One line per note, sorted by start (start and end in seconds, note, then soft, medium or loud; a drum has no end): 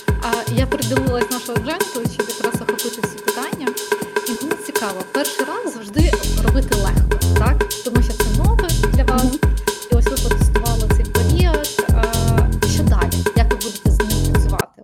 0.08 kick loud
0.08 cross-stick medium
0.08 shaker medium
0.23 open hi-hat medium
0.23 shaker soft
0.33 cross-stick loud
0.33 open hi-hat medium
0.33 shaker medium
0.47 closed hi-hat medium
0.47 mid tom medium
0.47 shaker soft
0.57 kick loud
0.57 shaker medium
0.72 cross-stick medium
0.72 closed hi-hat soft
0.72 shaker soft
0.82 mid tom medium
0.82 open hi-hat medium
0.82 shaker loud
0.96 kick medium
0.96 cross-stick loud
0.96 closed hi-hat medium
0.96 shaker soft
1.07 kick loud
1.07 shaker medium
1.21 cross-stick loud
1.21 closed hi-hat soft
1.21 shaker soft
1.31 open hi-hat medium
1.31 shaker medium
1.46 closed hi-hat medium
1.46 shaker soft
1.56 kick loud
1.56 cross-stick medium
1.56 shaker medium
1.70 closed hi-hat soft
1.70 shaker soft
1.80 cross-stick medium
1.80 open hi-hat medium
1.80 shaker medium
1.95 closed hi-hat medium
1.95 shaker soft
2.05 kick loud
2.05 shaker medium
2.20 cross-stick medium
2.20 open hi-hat medium
2.20 shaker soft
2.30 open hi-hat medium
2.30 shaker medium
2.44 cross-stick medium
2.44 closed hi-hat medium
2.44 shaker soft
2.54 kick loud
2.54 shaker medium
2.69 cross-stick medium
2.69 closed hi-hat soft
2.69 shaker soft
2.79 open hi-hat medium
2.79 shaker loud
2.93 closed hi-hat medium
2.93 shaker soft
3.04 kick loud
3.04 cross-stick medium
3.04 shaker medium
3.18 closed hi-hat soft
3.18 shaker soft
3.28 cross-stick loud
3.28 open hi-hat medium
3.28 shaker loud
3.42 closed hi-hat medium
3.42 shaker soft
3.53 kick loud
3.53 shaker medium
3.67 cross-stick medium
3.67 closed hi-hat soft
3.67 shaker soft
3.77 open hi-hat medium
3.77 shaker medium
3.92 cross-stick loud
3.92 closed hi-hat medium
3.92 shaker soft
4.02 kick loud
4.02 shaker medium
4.16 cross-stick loud
4.16 open hi-hat soft
4.16 shaker soft
4.27 open hi-hat medium
4.27 shaker medium
4.41 closed hi-hat medium
4.41 mid tom medium
4.41 shaker soft
4.51 kick loud
4.51 cross-stick medium
4.51 shaker medium
4.65 closed hi-hat soft
4.65 shaker soft
4.76 cross-stick loud
4.76 mid tom medium
4.76 open hi-hat medium
4.76 shaker loud
4.90 kick medium
4.90 closed hi-hat medium
4.90 shaker soft
5.00 kick loud
5.00 shaker medium
5.15 cross-stick medium
5.15 closed hi-hat soft
5.15 shaker soft
5.25 open hi-hat medium
5.25 shaker loud
5.39 cross-stick medium
5.39 closed hi-hat medium
5.39 shaker soft
5.64 high tom medium
5.74 mid tom medium
5.88 mid tom medium
5.99 6.08 F1 loud
5.99 kick loud
5.99 crash loud
5.99 shaker medium
6.13 cross-stick loud
6.13 open hi-hat medium
6.13 shaker soft
6.23 6.66 F1 medium
6.23 open hi-hat medium
6.23 shaker medium
6.37 closed hi-hat medium
6.37 shaker soft
6.48 kick loud
6.48 cross-stick medium
6.48 shaker medium
6.62 closed hi-hat soft
6.62 shaker soft
6.72 7.15 F1 medium
6.72 cross-stick medium
6.72 mid tom medium
6.72 open hi-hat loud
6.72 shaker medium
6.87 closed hi-hat medium
6.87 shaker soft
6.97 kick loud
6.97 shaker medium
7.11 cross-stick medium
7.11 closed hi-hat soft
7.11 shaker soft
7.22 7.37 F2 medium
7.22 open hi-hat medium
7.22 shaker medium
7.36 7.42 C2 loud
7.36 cross-stick medium
7.36 closed hi-hat medium
7.36 mid tom medium
7.36 shaker soft
7.46 kick loud
7.46 shaker medium
7.61 cross-stick medium
7.61 closed hi-hat soft
7.61 shaker soft
7.71 open hi-hat medium
7.71 shaker medium
7.85 closed hi-hat medium
7.85 shaker soft
7.95 8.04 F1 loud
7.95 kick loud
7.95 cross-stick medium
7.95 shaker medium
8.10 open hi-hat medium
8.10 shaker soft
8.20 8.63 F1 medium
8.20 cross-stick loud
8.20 open hi-hat medium
8.20 shaker loud
8.34 closed hi-hat medium
8.34 mid tom medium
8.34 shaker soft
8.45 kick loud
8.45 shaker medium
8.59 cross-stick medium
8.59 closed hi-hat soft
8.59 shaker soft
8.69 8.99 F1 medium
8.69 mid tom medium
8.69 open hi-hat medium
8.69 shaker loud
8.83 cross-stick loud
8.83 closed hi-hat medium
8.83 shaker soft
8.94 kick loud
8.94 shaker medium
9.08 9.14 F1 loud
9.08 cross-stick loud
9.08 closed hi-hat soft
9.08 shaker soft
9.18 9.27 F1 medium
9.18 open hi-hat medium
9.18 shaker medium
9.33 closed hi-hat medium
9.33 shaker soft
9.43 kick loud
9.43 cross-stick medium
9.43 shaker medium
9.57 closed hi-hat soft
9.57 shaker soft
9.68 cross-stick medium
9.68 open hi-hat medium
9.68 shaker loud
9.82 closed hi-hat medium
9.82 shaker soft
9.92 10.01 F1 loud
9.92 kick loud
9.92 shaker medium
10.06 cross-stick medium
10.06 open hi-hat medium
10.06 shaker soft
10.17 10.60 F1 medium
10.17 open hi-hat medium
10.17 shaker medium
10.31 cross-stick medium
10.31 closed hi-hat medium
10.31 shaker soft
10.41 kick loud
10.41 shaker medium
10.56 cross-stick loud
10.56 closed hi-hat soft
10.56 shaker soft
10.66 11.09 F1 medium
10.66 mid tom medium
10.66 open hi-hat medium
10.66 shaker loud
10.80 closed hi-hat medium
10.80 shaker soft
10.90 kick loud
10.90 cross-stick medium
10.90 shaker medium
11.05 closed hi-hat soft
11.05 shaker soft
11.15 11.31 F2 medium
11.15 cross-stick loud
11.15 open hi-hat medium
11.15 shaker loud
11.29 11.36 C2 loud
11.29 closed hi-hat medium
11.29 mid tom medium
11.29 shaker soft
11.40 kick loud
11.40 shaker medium
11.54 cross-stick medium
11.54 closed hi-hat soft
11.54 shaker soft
11.64 open hi-hat medium
11.64 shaker medium
11.79 cross-stick loud
11.79 closed hi-hat medium
11.79 shaker soft
11.89 11.98 F1 loud
11.89 kick loud
11.89 shaker medium
12.03 cross-stick loud
12.03 open hi-hat medium
12.03 shaker soft
12.13 12.57 F1 medium
12.13 open hi-hat medium
12.13 shaker medium
12.28 closed hi-hat medium
12.28 mid tom medium
12.28 shaker soft
12.38 kick loud
12.38 cross-stick medium
12.38 shaker medium
12.52 closed hi-hat soft
12.52 shaker soft
12.63 12.93 F1 medium
12.63 cross-stick medium
12.63 mid tom medium
12.63 open hi-hat medium
12.63 shaker loud
12.77 closed hi-hat medium
12.77 shaker soft
12.87 kick loud
12.87 shaker medium
13.02 13.08 F1 loud
13.02 cross-stick medium
13.02 closed hi-hat soft
13.02 shaker soft
13.12 13.21 F1 medium
13.12 open hi-hat medium
13.12 shaker loud
13.26 cross-stick medium
13.26 closed hi-hat medium
13.26 shaker soft
13.36 kick loud
13.36 shaker medium
13.51 cross-stick medium
13.51 closed hi-hat soft
13.51 shaker soft
13.61 open hi-hat medium
13.61 shaker medium
13.75 closed hi-hat medium
13.75 shaker soft
13.86 13.95 F1 loud
13.86 kick loud
13.86 shaker medium
14.00 cross-stick medium
14.00 open hi-hat medium
14.00 shaker soft
14.10 14.53 F1 medium
14.10 open hi-hat medium
14.10 shaker medium
14.25 closed hi-hat medium
14.25 shaker soft
14.35 kick loud
14.35 cross-stick medium
14.35 shaker medium
14.49 closed hi-hat soft
14.49 shaker soft